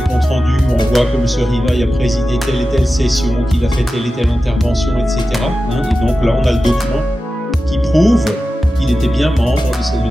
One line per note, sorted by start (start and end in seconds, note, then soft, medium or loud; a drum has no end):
0.00 1.62 B3 medium
0.00 4.57 B3 medium
0.00 1.64 D#4 medium
0.00 1.66 D#4 medium
0.00 1.65 F#4 medium
0.00 1.66 F#4 medium
0.00 1.67 G#4 medium
0.00 7.50 G#4 medium
0.00 0.25 F#5 loud
0.06 0.57 D2 loud
0.06 kick medium
0.06 closed hi-hat medium
0.22 0.81 D#5 loud
0.22 closed hi-hat medium
0.59 1.64 G#1 loud
0.59 kick medium
0.59 closed hi-hat medium
0.68 closed hi-hat medium
0.78 1.35 C#5 loud
0.78 cross-stick medium
0.78 closed hi-hat medium
0.87 closed hi-hat medium
0.95 clap loud
0.95 closed hi-hat medium
1.33 1.64 B4 loud
1.63 4.55 B3 medium
1.63 1.71 C5 medium
1.67 2.74 G#1 loud
1.67 4.58 C#3 medium
1.67 4.57 C#4 medium
1.67 4.58 E4 medium
1.67 3.88 C#5 loud
1.67 kick loud
1.67 closed hi-hat medium
1.74 4.60 G#4 medium
2.41 clap loud
2.41 closed hi-hat medium
2.78 3.48 G#1 loud
2.78 kick medium
2.78 closed hi-hat medium
3.15 closed hi-hat medium
3.51 3.86 G#1 loud
3.51 kick loud
3.51 closed hi-hat medium
3.72 cross-stick loud
3.87 clap loud
3.87 closed hi-hat medium
4.24 4.59 G#1 loud
4.24 kick medium
4.56 7.47 A3 medium
4.56 7.48 C#4 medium
4.61 5.86 F#1 loud
4.61 7.51 E3 medium
4.61 10.10 A3 medium
4.61 7.51 E4 medium
4.61 7.50 F#4 medium
4.61 5.37 E5 loud
4.61 kick loud
4.61 closed hi-hat medium
4.66 7.52 G#4 medium
5.18 cross-stick medium
5.34 5.71 G#5 loud
5.34 clap loud
5.34 closed hi-hat medium
5.71 6.10 F#5 loud
5.71 closed hi-hat soft
5.83 closed hi-hat medium
5.91 6.42 F#1 loud
5.91 kick medium
5.95 closed hi-hat medium
6.08 6.64 E5 loud
6.08 closed hi-hat medium
6.44 7.14 F#1 loud
6.44 kick medium
6.44 closed hi-hat medium
6.54 closed hi-hat medium
6.64 7.14 C#5 loud
6.64 cross-stick loud
6.64 closed hi-hat medium
6.72 closed hi-hat medium
6.81 clap loud
6.81 closed hi-hat medium
7.19 7.57 B4 medium
7.49 10.10 D3 medium
7.49 10.10 C#4 medium
7.49 10.10 D4 medium
7.49 10.10 E4 medium
7.49 10.10 C#5 medium
7.54 8.24 B1 loud
7.54 10.10 E4 medium
7.54 9.74 C#5 loud
7.54 kick loud
7.54 closed hi-hat medium
7.58 10.10 A4 medium
8.26 clap loud
8.26 closed hi-hat medium
8.63 9.34 B1 medium
8.63 kick medium
8.63 closed hi-hat soft
8.75 closed hi-hat soft
8.87 closed hi-hat medium
9.00 closed hi-hat medium
9.36 10.07 B1 loud
9.36 9.55 D5 medium
9.36 kick loud
9.36 closed hi-hat medium
9.46 closed hi-hat medium
9.56 9.72 E5 medium
9.56 cross-stick loud
9.56 closed hi-hat medium
9.65 closed hi-hat medium
9.73 10.08 F#5 medium
9.73 clap loud
9.73 closed hi-hat medium